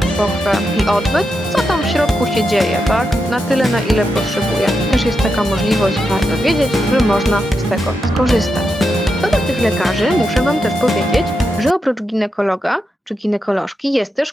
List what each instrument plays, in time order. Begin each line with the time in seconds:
0.01 analog synth bass F2, analog synth pad D#3 G#3 F4, clean electric guitar F3, fm electric piano G#3 D#4 F4 C5, lead electric guitar D5, kick, crash
0.15 closed hi-hat
0.27 analog synth bass F2, clean electric guitar G3, closed hi-hat
0.41 muted clean electric guitar stroke, closed hi-hat
0.53 analog synth bass F2, fm electric piano G#3 D#4 F4 C5, lead electric guitar C5, muted clean electric guitar stroke, snare, tambourine
0.66 clean electric guitar F3, closed hi-hat
0.79 analog synth bass F2, clean electric guitar G#3, lead electric guitar A#4, kick, closed hi-hat
0.93 closed hi-hat
1.05 analog synth bass F2, clean electric guitar G3, lead electric guitar C5, kick, closed hi-hat
1.18 muted clean electric guitar stroke, closed hi-hat
1.31 analog synth bass F2, closed hi-hat
1.44 clean electric guitar F3, closed hi-hat
1.57 analog synth bass C2, lead electric guitar D#5, snare, tambourine
1.70 closed hi-hat
1.83 analog synth bass E2, clean electric guitar G3, lead electric guitar F5, closed hi-hat
1.96 closed hi-hat
2.09 analog synth bass F2, fm electric piano G#3 D#4 F4 C5, clean electric guitar G#3, kick, closed hi-hat
2.22 closed hi-hat
2.35 analog synth bass F2, clean electric guitar A#3, closed hi-hat
2.48 muted clean electric guitar stroke, closed hi-hat
2.60 analog synth bass F2, fm electric piano G#3 D#4 F4 C5, muted clean electric guitar stroke, snare, tambourine
2.74 clean electric guitar G#3, closed hi-hat
2.86 analog synth bass F2, clean electric guitar C4, kick, closed hi-hat
2.99 closed hi-hat
3.12 analog synth bass F2, clean electric guitar A#3, kick, closed hi-hat
3.26 muted clean electric guitar stroke, closed hi-hat
3.38 analog synth bass F2, closed hi-hat
3.51 clean electric guitar G#3, closed hi-hat
3.64 analog synth bass C2, muted clean electric guitar stroke, snare, tambourine
3.77 closed hi-hat
3.89 analog synth bass A#1, analog synth pad D3 A#3 G#4, fm electric piano G#3 D4 F4 A#4, clean electric guitar A#3, kick, crash
4.03 clean electric guitar C4, closed hi-hat
4.16 clean electric guitar F3, lead electric guitar D5, closed hi-hat
4.29 closed hi-hat
4.42 analog synth bass A#1, clean electric guitar G3, closed hi-hat
4.55 muted clean electric guitar stroke, closed hi-hat
4.67 analog synth bass A#1, fm electric piano G#3 D4 F4 A#4, lead electric guitar C5, muted clean electric guitar stroke, snare, tambourine
4.80 clean electric guitar F3, closed hi-hat
4.93 analog synth bass A#1, clean electric guitar G#3, lead electric guitar A#4, kick, closed hi-hat
5.06 closed hi-hat
5.19 analog synth bass A#1, clean electric guitar G3, lead electric guitar D5, kick, closed hi-hat
5.32 muted clean electric guitar stroke, closed hi-hat
5.45 analog synth bass A#1, closed hi-hat
5.57 clean electric guitar F3, closed hi-hat
5.71 analog synth bass A#1, lead electric guitar C5, snare, tambourine
5.84 closed hi-hat
5.96 analog synth bass A1, clean electric guitar G3, analog synth pad G4, lead electric guitar A#4, closed hi-hat
6.10 closed hi-hat
6.22 analog synth bass A#1, fm electric piano G#3 D4 F4 A#4, clean electric guitar G#3, kick, closed hi-hat
6.35 closed hi-hat
6.48 analog synth bass A#1, clean electric guitar A#3, closed hi-hat
6.61 muted clean electric guitar stroke, closed hi-hat
6.74 analog synth bass A#1, analog polysynth F3 D4 G#4, fm electric piano G#3 D4 F4 A#4, muted clean electric guitar stroke, snare, tambourine
6.87 clean electric guitar G#3, closed hi-hat
6.99 analog synth bass A#1, analog polysynth F3 D4 G#4, clean electric guitar C4, kick, closed hi-hat
7.13 closed hi-hat
7.26 analog synth bass A#1, clean electric guitar A#3, kick, closed hi-hat
7.39 muted clean electric guitar stroke, closed hi-hat
7.52 analog synth bass A#1, kick, closed hi-hat
7.64 clean electric guitar G#3, closed hi-hat
7.77 analog synth bass F1, muted clean electric guitar stroke, snare, tambourine
8.03 analog synth bass E1, clean electric guitar A#3, mid tom
8.16 clean electric guitar C4, floor tom
8.29 analog synth bass F2, analog synth pad D#3 G#3 F4, clean electric guitar F3, fm electric piano G#3 D#4 F4 C5, lead electric guitar D5, kick, closed hi-hat
8.42 closed hi-hat
8.55 analog synth bass F2, clean electric guitar G3, closed hi-hat
8.69 muted clean electric guitar stroke, closed hi-hat
8.81 analog synth bass F2, fm electric piano G#3 D#4 F4 G#4, lead electric guitar C5, muted clean electric guitar stroke, snare, tambourine
8.94 clean electric guitar F3, closed hi-hat
9.07 analog synth bass F2, clean electric guitar G#3, lead electric guitar A#4, kick, closed hi-hat
9.20 closed hi-hat
9.33 analog synth bass F2, clean electric guitar G3, lead electric guitar C5, kick, closed hi-hat
9.46 muted clean electric guitar stroke, closed hi-hat
9.59 analog synth bass F2, closed hi-hat
9.72 clean electric guitar F3, closed hi-hat
9.84 analog synth bass C2, lead electric guitar D#5, snare, tambourine
9.98 closed hi-hat
10.11 analog synth bass E2, clean electric guitar G3, lead electric guitar F5, closed hi-hat
10.23 closed hi-hat
10.36 analog synth bass F2, clean electric guitar G#3, fm electric piano G#3 D#4 F4 C5, kick, closed hi-hat
10.49 closed hi-hat
10.62 analog synth bass F2, clean electric guitar A#3, closed hi-hat
10.75 muted clean electric guitar stroke, closed hi-hat
10.88 analog synth bass F2, fm electric piano G#3 D#4 F4 C5, muted clean electric guitar stroke, snare, tambourine
11.01 clean electric guitar G#3, closed hi-hat
11.14 analog synth bass F2, clean electric guitar C4, kick, closed hi-hat
11.27 closed hi-hat
11.40 analog synth bass F2, clean electric guitar A#3, kick, closed hi-hat
11.53 muted clean electric guitar stroke, closed hi-hat
11.66 analog synth bass F2, closed hi-hat